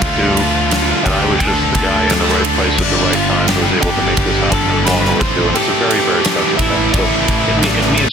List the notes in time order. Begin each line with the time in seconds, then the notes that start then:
0.00 D2 D3 F3 A3 D4 F4 A4 F5, kick, ride
0.37 ride
0.70 D3 F3 A3 D4 A4, snare, ride
1.04 D2 D3 F3 A3 D4 G4 A4 G5, kick, ride
1.39 D2 D3 F3 A3 D4 A4 A5, kick, ride
1.75 D2, kick, ride
2.09 D3 F3 A3 D4 A4, snare, ride
2.28 snare
2.43 D3 F3 A3 D4 A4, ride
2.78 G1 G2 D3 G3 B3 D4 G4 D5, kick, crash
3.13 F4 F5, ride
3.46 G2 D3 G3 B3 D4 G4 G5, snare, ride
3.82 G1 G2 D3 G3 B3 D4 G4 G5, kick, ride
4.17 G1 G2 D3 G3 B3 D4 G4, kick, ride
4.51 G1 A4 A5, kick, ride
4.85 G2 D3 G3 B3 D4 G4 B4 B5, snare, ride
5.05 snare
5.20 A1 A2 E3 A3 C4 E4 A4 C5 C6, kick, ride
5.54 A2 E3 A3 C4 E4 G4 A4 G5, ride
5.91 ride
6.24 A2 E3 A3 C4 E4 A4, snare, ride
6.57 A1 A2 E3 A3 C4 E4 E5, kick, ride
6.61 A4
6.93 A1 A2 E3 A3 C4 E4 A4 E5, kick, ride
7.28 A1, kick, ride
7.62 A2 E3 A3 C4 E4 A4 D5, snare, ride
7.81 snare
7.97 A2 E3 A3 C4 E4 A4, ride